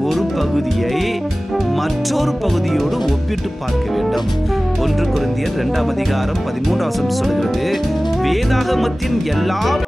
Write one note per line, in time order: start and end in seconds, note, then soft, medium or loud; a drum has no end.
0.03 0.16 F#4 medium
0.10 0.40 D2 medium
0.10 0.31 G2 medium
0.10 0.31 F#3 medium
0.10 0.32 B3 medium
0.10 0.32 E4 medium
0.10 hi-hat pedal medium
0.10 ride medium
0.15 0.31 E4 medium
0.30 0.69 F#3 medium
0.30 0.69 A3 medium
0.30 0.69 B3 medium
0.30 0.45 C#4 medium
0.30 0.69 D4 soft
0.30 0.69 E4 medium
0.30 ride soft
0.40 0.70 E2 medium
0.40 0.60 G2 soft
0.40 0.61 F#3 soft
0.40 0.61 B3 soft
0.40 0.60 D4 medium
0.40 0.62 E4 soft
0.40 ride medium
0.61 0.75 D#4 medium
0.70 0.87 F#2 medium
0.70 0.90 G2 medium
0.70 0.90 F#3 medium
0.70 0.90 B3 medium
0.70 0.91 E4 medium
0.70 0.90 E4 medium
0.70 hi-hat pedal medium
0.70 ride medium
0.88 1.05 F#4 medium
0.88 muted upright bass stroke soft
0.88 ride soft
1.00 1.29 G2 medium
1.00 1.19 G3 soft
1.00 1.20 B3 soft
1.00 1.21 F4 soft
1.00 1.20 F4 medium
1.00 1.21 G#4 medium
1.00 ride medium
1.21 1.27 D4 medium
1.29 1.47 F2 medium
1.29 1.49 G3 medium
1.29 1.50 B3 medium
1.29 1.50 F4 medium
1.29 1.50 G#4 medium
1.29 hi-hat pedal medium
1.29 ride medium
1.48 1.88 G3 medium
1.48 1.88 G#3 medium
1.48 1.88 B3 medium
1.48 1.88 D4 medium
1.48 1.88 F4 medium
1.48 1.65 G4 medium
1.48 muted upright bass stroke soft
1.59 1.88 G2 medium
1.59 1.79 G3 medium
1.59 1.80 B3 soft
1.59 1.80 F4 soft
1.59 ride medium
1.63 1.80 F4 medium
1.63 1.81 G#4 medium
1.81 1.95 D#4 medium
1.89 2.18 B2 medium
1.89 2.09 G3 medium
1.89 2.10 B3 medium
1.89 2.10 F4 medium
1.89 2.10 G#4 medium
1.89 hi-hat pedal medium
1.89 ride medium
1.93 2.13 D4 medium
2.08 2.25 C4 medium
2.08 ride soft
2.19 2.36 C3 medium
2.19 2.39 C3 soft
2.19 2.40 E3 soft
2.19 2.40 B3 soft
2.19 ride soft
2.23 2.40 B3 medium
2.23 2.41 D4 soft
2.36 2.54 A3 medium
2.36 muted upright bass stroke soft
2.48 2.77 G2 medium
2.48 2.69 C3 medium
2.48 2.69 E3 medium
2.48 2.69 B3 medium
2.48 2.70 D4 medium
2.48 hi-hat pedal medium
2.48 ride medium
2.53 2.72 F#3 medium
2.67 2.84 F3 medium
2.67 3.06 G3 medium
2.67 3.07 B3 medium
2.67 3.07 C4 medium
2.67 3.07 D4 medium
2.67 3.07 E4 medium
2.67 ride soft
2.78 2.95 C2 medium
2.78 2.98 C3 soft
2.78 2.99 E3 soft
2.78 2.99 B3 medium
2.78 3.00 D4 soft
2.78 ride medium
2.82 2.99 E3 medium
2.90 snare soft
2.96 3.06 C3 medium
2.96 muted upright bass stroke soft
2.96 snare soft
3.07 3.37 D2 medium
3.07 3.28 C3 medium
3.07 3.28 E3 medium
3.07 3.29 B3 medium
3.07 3.29 D4 medium
3.07 hi-hat pedal medium
3.07 ride medium
3.38 3.55 F2 medium
3.38 3.58 F3 soft
3.38 3.58 B3 medium
3.38 3.59 D#4 medium
3.38 ride medium
3.42 3.59 A4 medium
3.56 muted upright bass stroke soft
3.67 3.85 C2 medium
3.67 3.87 F3 medium
3.67 3.88 B3 medium
3.67 3.88 D#4 medium
3.67 3.89 A4 medium
3.67 3.87 B4 medium
3.67 hi-hat pedal medium
3.67 ride medium
3.87 4.26 A3 medium
3.87 4.26 B3 medium
3.87 4.26 C4 medium
3.87 4.26 D#4 medium
3.87 4.26 F4 medium
3.87 4.02 G#4 medium
3.96 4.26 A1 medium
3.96 4.17 F3 soft
3.96 4.17 B3 soft
3.96 4.18 D#4 soft
3.96 4.18 A4 medium
4.01 4.18 A4 loud
4.16 4.33 C4 soft
4.16 snare medium
4.26 4.56 F1 medium
4.26 4.47 F3 medium
4.26 4.47 B3 medium
4.26 4.48 D#4 medium
4.26 4.48 A4 medium
4.26 snare medium
4.26 hi-hat pedal medium
4.31 4.48 D#4 medium
4.46 4.63 G4 loud
4.46 kick medium
4.46 crash medium
4.56 4.85 E1 medium
4.56 4.77 E3 soft
4.56 4.77 A3 soft
4.56 4.78 D4 soft
4.60 4.77 F#4 medium
4.60 4.78 G4 soft
4.75 4.91 E4 medium
4.75 ride medium
4.85 5.15 G1 medium
4.85 5.06 E3 medium
4.85 5.07 A3 medium
4.85 5.07 D4 medium
4.85 5.07 G4 medium
4.85 hi-hat pedal medium
4.90 5.08 D4 medium
5.04 5.44 A3 medium
5.04 5.44 B3 medium
5.04 5.21 C4 medium
5.04 5.44 D4 medium
5.04 5.45 F#4 medium
5.04 5.45 G4 medium
5.04 ride soft
5.16 5.45 A1 medium
5.16 5.36 E3 soft
5.16 5.37 A3 soft
5.16 5.36 B3 medium
5.16 5.37 D4 medium
5.16 ride medium
5.20 5.38 G4 medium
5.38 5.52 D3 medium
5.45 5.74 B1 medium
5.45 5.65 E3 medium
5.45 5.66 A3 medium
5.45 5.66 D4 medium
5.45 5.67 G4 medium
5.45 hi-hat pedal soft
5.45 ride medium
5.50 5.69 F#3 medium
5.67 5.81 B3 loud
5.75 6.04 D#2 medium
5.75 5.95 C3 soft
5.75 5.96 G3 medium
5.75 5.96 A#3 soft
5.75 5.97 D#4 medium
5.75 ride medium
5.80 5.96 A#3 medium
5.96 6.03 G3 medium
6.05 6.34 G2 loud
6.05 6.25 C3 medium
6.05 6.26 G3 medium
6.05 6.22 A#3 medium
6.05 6.26 A#3 medium
6.05 6.22 C4 medium
6.05 6.22 D4 medium
6.05 6.22 D#4 medium
6.05 6.26 D#4 medium
6.05 6.22 G4 medium
6.05 hi-hat pedal medium
6.05 ride medium
6.23 kick soft
6.23 ride soft
6.34 6.64 F2 medium
6.34 6.54 F3 medium
6.34 6.51 A3 medium
6.34 6.55 A3 medium
6.34 6.51 C4 medium
6.34 6.51 D#4 soft
6.34 6.55 D#4 medium
6.34 6.52 F4 medium
6.34 6.56 G4 medium
6.34 6.52 A4 medium
6.34 ride medium
6.64 6.94 A2 loud
6.64 6.84 F3 medium
6.64 6.84 A3 medium
6.64 6.84 C4 medium
6.64 6.85 D#4 medium
6.64 6.85 G4 medium
6.64 hi-hat pedal medium
6.64 ride medium
6.86 6.99 A#3 medium
6.94 7.14 G2 soft
6.94 7.23 G2 medium
6.94 7.14 F#3 soft
6.94 7.15 B3 medium
6.94 7.15 E4 medium
6.94 ride medium
6.98 7.16 B3 medium
7.15 7.29 C4 loud
7.23 7.53 F#2 loud
7.23 7.44 G2 medium
7.23 7.44 F#3 medium
7.23 7.44 B3 medium
7.23 7.45 E4 medium
7.23 hi-hat pedal medium
7.23 ride medium
7.27 7.44 D4 loud
7.42 7.53 G#3 medium
7.42 7.58 B3 medium
7.42 7.53 C4 medium
7.42 7.53 D4 medium
7.42 7.53 E4 medium
7.42 7.53 G4 medium
7.42 ride soft
7.53 7.82 E2 medium
7.53 7.73 E3 soft
7.53 7.74 C4 soft
7.53 7.76 C4 medium
7.53 7.74 D4 soft
7.53 7.75 G#4 medium
7.53 ride medium
7.72 7.88 D4 medium
7.72 snare medium
7.83 8.12 D2 medium
7.83 8.03 E3 medium
7.83 8.03 C4 medium
7.83 8.04 D4 medium
7.83 8.04 G#4 medium
7.83 hi-hat pedal medium
7.83 ride medium
7.87 8.05 D#4 medium
7.94 snare soft
8.03 8.18 E4 loud
8.03 snare soft
8.12 8.42 C2 medium
8.12 8.33 A2 soft
8.12 8.34 G3 medium
8.12 8.34 C4 medium
8.12 8.34 E4 medium
8.12 8.33 F#4 loud
8.12 ride medium
8.34 8.49 A3 medium
8.42 8.60 A1 loud
8.42 8.62 A2 medium
8.42 8.63 G3 medium
8.42 8.60 A3 medium
8.42 8.60 B3 soft
8.42 8.63 C4 medium
8.42 8.60 C4 soft
8.42 8.60 E4 soft
8.42 8.63 E4 medium
8.42 8.60 G4 medium
8.42 hi-hat pedal medium
8.42 ride medium
8.47 8.63 C4 medium
8.61 8.91 F#4 loud
8.61 muted upright bass stroke soft
8.61 ride medium
8.72 9.01 D2 medium
8.72 8.92 D3 soft
8.72 8.92 F#3 medium
8.72 8.90 A3 medium
8.72 8.90 C4 medium
8.72 8.93 C4 soft
8.72 8.90 D4 medium
8.72 8.90 D#4 medium
8.72 8.93 D#4 medium
8.72 8.90 F#4 medium
9.02 9.30 D#2 loud
9.02 9.22 D3 medium
9.02 9.22 F#3 medium
9.02 9.23 C4 medium
9.02 9.23 D#4 medium
9.02 hi-hat pedal medium
9.02 ride medium
9.20 ride medium
9.31 9.60 G2 medium
9.31 9.51 G2 medium
9.31 9.52 F#3 soft
9.31 9.49 A3 soft
9.31 9.49 B3 soft
9.31 9.52 B3 medium
9.31 9.49 D4 soft
9.31 9.49 E4 soft
9.31 9.49 F#4 medium
9.31 9.45 A4 medium
9.31 9.45 B4 medium
9.31 9.45 E5 medium
9.31 9.45 F#5 medium
9.31 ride medium
9.35 9.53 E4 medium
9.61 9.78 E2 medium
9.61 9.81 G2 medium
9.61 9.82 F#3 medium
9.61 9.82 B3 medium
9.61 9.80 B3 medium
9.61 9.82 E4 medium
9.61 9.80 F#4 medium
9.61 9.80 A4 medium
9.61 9.80 D5 medium
9.61 hi-hat pedal medium
9.61 ride medium
9.80 9.85 A3 medium
9.80 9.85 D4 medium
9.80 9.85 F#4 medium
9.80 9.85 B4 loud
9.80 muted upright bass stroke soft
9.80 kick medium
9.80 crash medium